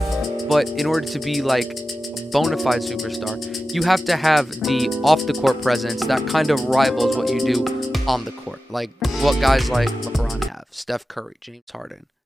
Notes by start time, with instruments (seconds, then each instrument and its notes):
Already playing: log drum bass A#1, tine electric piano D4 D#4 G4 A#4 C5 D5 D#5 G5
0.11 tine electric piano C5 D#5, shaker
0.21 tine electric piano A#3 F4 G4, shaker
0.26 tine electric piano A4 D5
0.39 shaker
0.51 shaker
0.66 shaker
0.79 shaker
0.94 shaker
1.07 shaker
1.22 shaker
1.34 shaker
1.49 shaker
1.61 shaker
1.77 shaker
1.89 shaker
2.04 shaker
2.17 shaker
2.32 shaker
2.41 tine electric piano A#3 D#4 F4, shaker
2.46 tine electric piano F#4 C#5
2.59 shaker
2.72 shaker
2.87 shaker
2.99 shaker
3.14 shaker
3.27 shaker
3.42 shaker
3.54 shaker
3.69 shaker
3.82 shaker
3.97 shaker
4.09 shaker
4.24 shaker
4.37 shaker
4.52 shaker
4.62 tine electric piano A3 C4 E4, shaker
4.66 tine electric piano G4 B4
4.80 shaker
4.92 shaker
5.07 shaker
5.19 shaker
5.34 shaker
5.47 cross-stick, shaker
5.62 shaker
5.75 shaker
5.90 shaker
6.00 tine electric piano A3 B3 E4 G4 A4, cross-stick, shaker
6.08 tine electric piano C4
6.17 cross-stick, shaker
6.30 shaker
6.44 shaker
6.57 shaker
6.73 shaker
6.82 tine electric piano A#3 D4 D#4, shaker
6.86 tine electric piano G4 C5
7.00 shaker
7.12 shaker
7.27 shaker
7.39 shaker
7.55 shaker
7.67 cross-stick, shaker
7.82 shaker
7.95 kick, snare
9.02 log drum bass G1, tine electric piano A#3 D4 F4, kick, crash, shaker
9.06 tine electric piano G4 G#4
9.14 tine electric piano A4
9.20 shaker
9.32 shaker
9.47 log drum bass G1, shaker
9.59 kick, clap, shaker
9.74 mid tom, shaker
9.87 cross-stick, shaker
10.03 shaker
10.15 log drum bass F1, kick, shaker
10.30 shaker
10.42 cross-stick, shaker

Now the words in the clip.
But in order to be like a bona fide superstar, you have to have the off the court presence that kind of rivals what you do on the court. Like what guys like LeBron have, Steph Curry, James Harden,